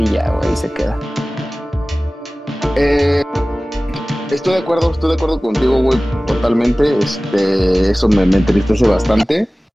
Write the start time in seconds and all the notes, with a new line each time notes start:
Already playing: D2 D4 E4 F4 A4 D5
0.06 closed hi-hat
0.27 kick
0.41 D2 D4 E4 F4, kick, open hi-hat
0.45 A4
0.79 A1, closed hi-hat
1.01 snare
1.16 snare, closed hi-hat
1.37 snare
1.52 closed hi-hat
1.73 kick
1.89 D2, closed hi-hat
2.25 closed hi-hat
2.47 snare
2.61 A1 D4 E4 F4 A4, snare, closed hi-hat
2.99 F2, closed hi-hat
3.33 A#1 A#3 D4 F4, kick, closed hi-hat
3.38 A4
3.72 F1, closed hi-hat
3.94 snare
4.08 snare, closed hi-hat
4.29 closed hi-hat
4.45 snare, closed hi-hat
4.81 D2, kick, closed hi-hat
5.18 F1, closed hi-hat
5.55 A#1 A#3 D4 F4 A4, snare, closed hi-hat
5.91 snare, closed hi-hat
6.12 kick
6.26 A#1 A#3 D4 F4, snare, closed hi-hat
6.31 A4
6.65 F1, closed hi-hat
6.87 snare
7.01 snare, closed hi-hat
7.24 snare
7.38 closed hi-hat
7.59 kick
7.75 A#1, closed hi-hat
8.12 F1, snare, closed hi-hat
8.32 A#1, snare, closed hi-hat
8.48 snare, closed hi-hat
8.84 A#3 D4 F4 A#4, snare, closed hi-hat
9.05 snare, closed hi-hat
9.19 D4